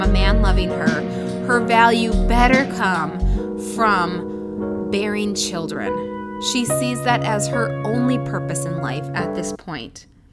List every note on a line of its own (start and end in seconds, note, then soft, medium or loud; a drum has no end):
0.00 3.33 B2 medium
0.00 0.50 F#3 medium
0.00 3.33 A#3 medium
0.00 3.33 D#4 medium
0.00 0.51 F#4 medium
0.00 0.52 A#4 medium
0.00 2.49 D#5 loud
0.00 closed hi-hat medium
0.04 0.59 F#1 loud
0.04 0.52 C#5 medium
0.04 0.53 D#5 medium
0.28 closed hi-hat soft
0.45 closed hi-hat soft
0.45 tambourine medium
0.68 1.27 F#3 medium
0.68 1.28 F#4 medium
0.68 1.29 A#4 medium
0.68 1.29 C#5 medium
0.68 closed hi-hat soft
0.73 1.30 F5 medium
0.86 snare loud
0.86 closed hi-hat medium
1.11 closed hi-hat soft
1.26 closed hi-hat medium
1.26 tambourine medium
1.50 2.77 F#3 loud
1.50 2.78 F#4 medium
1.50 2.78 A#4 medium
1.50 2.79 C#5 medium
1.50 closed hi-hat soft
1.55 2.36 F5 loud
1.70 closed hi-hat medium
1.96 closed hi-hat soft
2.11 2.46 D#1 medium
2.11 2.35 D#5 medium
2.11 closed hi-hat medium
2.11 tambourine medium
2.37 2.52 F5 medium
2.37 snare soft
2.37 closed hi-hat medium
2.52 2.92 F#5 medium
2.52 snare loud
2.52 closed hi-hat medium
2.78 closed hi-hat soft
2.94 3.34 G#5 medium
2.94 closed hi-hat medium
2.94 tambourine medium
3.19 3.34 F#1 medium
3.19 closed hi-hat soft
3.33 3.69 G#3 medium
3.33 3.69 D#4 medium
3.33 3.70 F#4 medium
3.37 3.71 A#4 medium
3.37 3.71 B4 medium
3.76 4.44 G#3 medium
3.76 4.45 D#4 medium
3.76 4.45 F#4 medium
3.76 4.46 A#4 medium
3.81 4.47 B4 medium
4.58 5.85 G#3 medium
4.58 5.86 D#4 medium
4.58 5.87 F#4 medium
4.58 5.87 A#4 medium
4.63 5.88 C#5 medium
5.86 6.66 B4 medium
6.67 7.02 C#3 medium
6.67 7.03 C#4 medium
6.67 7.03 F4 medium
6.67 7.04 B4 medium
6.67 7.56 D#5 loud
6.72 7.04 D#5 medium
7.09 7.78 C#3 medium
7.09 7.78 C#4 medium
7.09 7.79 F4 medium
7.09 7.79 B4 medium
7.14 7.21 D#5 medium
7.21 7.83 F5 medium
7.53 9.56 C#5 medium
7.93 9.19 C#3 medium
7.93 9.19 C#4 medium
7.93 9.20 F4 medium
7.93 9.20 B4 medium
7.97 8.77 F5 medium
8.78 9.17 F5 medium
9.17 9.56 G3 medium
9.17 9.56 D4 medium
9.17 9.56 A4 medium
9.17 9.56 B4 medium
9.17 9.56 G5 medium
9.22 9.56 E5 loud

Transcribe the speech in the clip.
a man loving her, her value better come from bearing children. She sees that as her only purpose in life at this point.